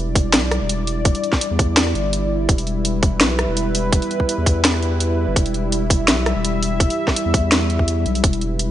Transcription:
Already playing: E1 G3 E4 D5
0.15 kick, open hi-hat
0.33 B1, snare, closed hi-hat
0.51 cross-stick, closed hi-hat
0.61 E1
0.69 closed hi-hat
0.87 open hi-hat
1.05 kick, closed hi-hat
1.15 open hi-hat
1.24 closed hi-hat
1.33 kick, snare
1.41 closed hi-hat
1.51 E2
1.59 kick, open hi-hat
1.77 snare, closed hi-hat
1.87 cross-stick
1.95 G1, closed hi-hat
2.13 closed hi-hat
2.48 E1 B4, kick, closed hi-hat
2.58 open hi-hat
2.67 closed hi-hat
2.85 closed hi-hat
3.03 kick, open hi-hat
3.21 B1, snare, closed hi-hat
3.39 cross-stick, closed hi-hat
3.48 E1
3.57 closed hi-hat
3.75 open hi-hat
3.92 kick, closed hi-hat
4.02 open hi-hat
4.11 closed hi-hat
4.20 kick
4.29 closed hi-hat
4.38 E2
4.46 kick, open hi-hat
4.65 snare, closed hi-hat
4.74 cross-stick
4.83 closed hi-hat
5.00 closed hi-hat
5.28 G1
5.36 E1 E5, kick, closed hi-hat
5.46 open hi-hat
5.54 closed hi-hat
5.72 closed hi-hat
5.90 kick, open hi-hat
6.08 B1, snare, closed hi-hat
6.26 cross-stick, closed hi-hat
6.36 E1
6.45 closed hi-hat
6.63 open hi-hat
6.80 kick, closed hi-hat
6.90 open hi-hat
7.07 kick, cross-stick, snare
7.16 closed hi-hat
7.26 E2
7.34 kick, open hi-hat
7.52 snare, closed hi-hat
7.70 closed hi-hat
7.79 kick
7.88 closed hi-hat
8.06 B1, closed hi-hat
8.15 open hi-hat
8.24 E1 B4, kick, closed hi-hat
8.33 open hi-hat
8.41 closed hi-hat
8.59 closed hi-hat

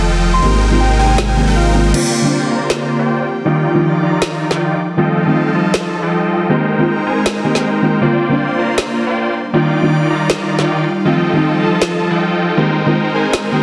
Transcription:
Already playing: F1 D#3 F3 A3 C4 D#4 F4 A4 D#5 G5
0.33 C6
0.41 G#1 C3 D#3 G#3 A#3 C4 D#4 G4 A#4 C5 G5
0.70 D#3 G#3 A#3 C4 F4
0.80 G5
0.99 G#3 D#4 A#4 C5 G5 G#5
1.18 snare
1.28 G5
1.36 D#3 G#3 A#3 C4 G4
1.47 G#3 D#4 A#4 C5 G5
1.56 F5
1.74 D#3 G#3 A#3 C4 F4
1.93 D3 G3 A#3 C4 F4 G4 C5 D5 G5, crash
2.21 D3 G3 A#3 C4
2.25 D4
2.51 A#3 F4 C5 D5 A#5
2.70 snare
2.99 A#3 F4 C5 D5 G5
3.27 F3 D#4 D5
3.45 D#3 G3 A#3 D4 D#4 F4 D5 G5
3.74 D#3 G3 A#3 D4 F4
4.03 D#3 D#4 F4 D5 A#5
4.22 snare
4.51 D#3 D#4 F4 D5 G5, snare
4.79 G3 D#4 F4 A4
4.97 D#3 F3 G3 A3 C4 F4 A4 D#5 G5
5.25 D#3 G3 A3 C4 D#4
5.55 F3 F4 A4 D#5 A5
5.74 snare
6.03 F3 F4 A4 D#5 G5
6.49 D#3 G#3 A#3 C4 D#4 G4 A#4 C5 G5
6.78 D#3 G#3 A#3 C4 F4
7.07 G#3 D#4 A#4 C5 G#5
7.26 snare
7.44 D#3 G#3 A#3 C4 D#4 G4 A#4 C5 G5
7.55 snare
7.82 D#3 G#3 A#3 C4 F4
8.01 D3 G3 A#3 C4 D4 F4 C5 D5 G5
8.29 D3 G3 A#3 C4 D4
8.59 A#3 F4 C5 D5 A#5
8.78 snare
9.07 A#3 F4 C5 D5 G5
9.35 G3 D#4 F4 D5
9.53 D#3 G3 A#3 D4 D#4 F4 D5 G5
9.82 D#3 G3 A#3 D4 F4
10.10 D#3 D#4 F4 D5 A#5
10.30 snare
10.59 D#3 D#4 F4 D5 G5, snare
10.87 A4
11.05 D#3 F3 G3 A3 C4 F4 A4 D#5 G5
11.33 D#3 G3 A3 C4 D#4
11.62 F3 F4 A4 D#5 A5
11.82 snare
12.11 F3 F4 A4 D#5 G5
12.57 D#3 G#3 A#3 C4 D#4 G4 A#4 C5 G5
12.86 D#3 G#3 A#3 C4 F4
13.14 G#3 D#4 A#4 C5 G#5
13.33 snare
13.52 D#3 G#3 A#3 C4 D#4 G4 A#4 C5 G5

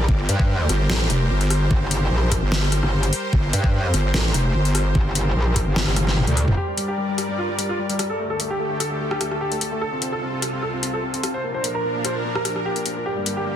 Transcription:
Already playing: G3 G4 A#4
0.09 G1 C5, kick
0.29 G2, closed hi-hat
0.40 kick
0.69 G1, cross-stick, closed hi-hat
0.90 A1, snare
1.10 F1, closed hi-hat
1.30 G1
1.41 closed hi-hat
1.50 cross-stick, open hi-hat
1.71 G1, kick
1.91 closed hi-hat
2.11 A#1
2.32 kick, cross-stick, closed hi-hat
2.42 G1
2.52 snare
2.63 cross-stick
2.72 cross-stick, closed hi-hat
2.83 G1, cross-stick
3.03 closed hi-hat
3.13 open hi-hat
3.33 G1, kick
3.53 G2, closed hi-hat
3.64 kick
3.94 G1, cross-stick, closed hi-hat
4.14 A1, snare
4.34 F1, closed hi-hat
4.55 G1
4.65 closed hi-hat
4.75 cross-stick, open hi-hat
4.95 G1, kick
5.15 closed hi-hat
5.36 A#1
5.56 kick, cross-stick, closed hi-hat
5.67 G1
5.76 snare
5.87 G1, cross-stick
5.96 cross-stick, closed hi-hat, high tom
6.07 cross-stick, snare
6.17 mid tom
6.27 D2, closed hi-hat, mid tom
6.37 open hi-hat
6.48 F1, mid tom
6.57 G2 G3 G4 A#4 D5
6.68 G3
6.77 G3, closed hi-hat
6.88 G4
6.98 G3
7.08 G3
7.18 cross-stick, closed hi-hat
7.29 G3
7.38 F4
7.49 G3
7.59 G3, closed hi-hat
7.69 F4
7.79 G3
7.89 G3, closed hi-hat
7.99 G3, cross-stick, closed hi-hat
8.10 A4
8.19 D2 D3 A3 G4 A4
8.30 A4
8.40 A3, closed hi-hat
8.50 G4
8.60 A3
8.70 A3
8.80 A4, cross-stick, closed hi-hat
8.91 A3
9.00 A3
9.11 G4, cross-stick
9.21 A3, cross-stick, closed hi-hat
9.31 A3, cross-stick
9.41 G4
9.52 A3, closed hi-hat
9.61 A3, closed hi-hat
9.72 A3
9.81 C2 C3 F4 A4
9.92 C4
10.02 C4, closed hi-hat
10.12 A4
10.22 C4
10.33 C4
10.42 cross-stick, closed hi-hat
10.53 C4
10.63 A4
10.73 C4
10.83 C4, closed hi-hat
10.93 A4
11.03 C4
11.14 C4, closed hi-hat
11.23 C4, cross-stick, closed hi-hat
11.34 C5
11.44 A#2 F3 A#3 D4 A#4
11.54 C5
11.64 A#3, closed hi-hat
11.75 A#4
11.84 A#3
11.95 A#3
12.05 C5, cross-stick, closed hi-hat
12.15 A#3
12.25 A#3
12.35 A#4, cross-stick
12.45 A#3, cross-stick, closed hi-hat
12.56 A#3, cross-stick
12.65 G4
12.76 A#3, closed hi-hat
12.86 A#3, closed hi-hat
12.96 A#3
13.06 G2 D3 A#3 G4
13.17 G3
13.26 G3, closed hi-hat
13.37 G4
13.46 G3

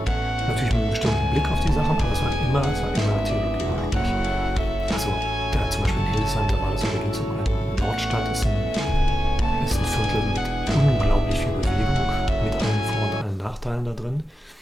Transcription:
Already playing: C#4 E4 A4
0.06 A1 A3 B3 C#5 F#5, kick, ride
0.38 E4, ride
0.71 A4 E5, kick, ride
1.02 C#2 E4 G#5, snare, ride
1.36 C#5, ride
1.67 F#1 A4 A5, kick, ride
1.99 E1 E3 D4 G#4 D5 G#5, kick, ride
2.32 E4, ride
2.63 G#4 F#5, ride
2.95 G#1 E4 E5, snare, ride
3.29 D5, ride
3.60 E1 F#4, ride
3.78 G#4
3.92 F#1 F#3 C#4 E4 A4 C#5 F#5, kick, ride
4.24 E4, ride
4.56 A4 E5, kick, ride
4.88 A1 E4 G#5, snare, ride
5.21 C#5, ride
5.53 E1 A4, kick, ride
5.85 F#1 F#3 C#5 A5, kick, ride
6.17 E4, ride
6.49 A4, kick, ride
6.81 A1 E4, snare, ride
7.14 C#5, ride
7.46 G#1 A4, kick, ride
7.77 A1 A3 B3 C#5, kick, ride
7.81 F#5
8.09 E4, ride
8.42 A4 E5, kick, ride
8.74 C#2 E4 G#5, snare, ride
9.08 C#5, ride
9.39 F#1 A4 A5, kick, ride
9.70 E1 E3 B3 D4 G#4 D5 G#5, kick, ride
10.04 E4, ride
10.35 G#4 F#5, ride
10.67 G#1 E4 E5, snare, ride
10.99 D5, ride
11.31 E1 G#4, ride
11.63 F#1 F#3 C#4 E4 A4 C#5 F#5, kick, ride
11.95 E4, ride
12.27 A4 E5, kick, ride
12.59 A1 E4 G#5, snare, ride
12.92 C#5, ride

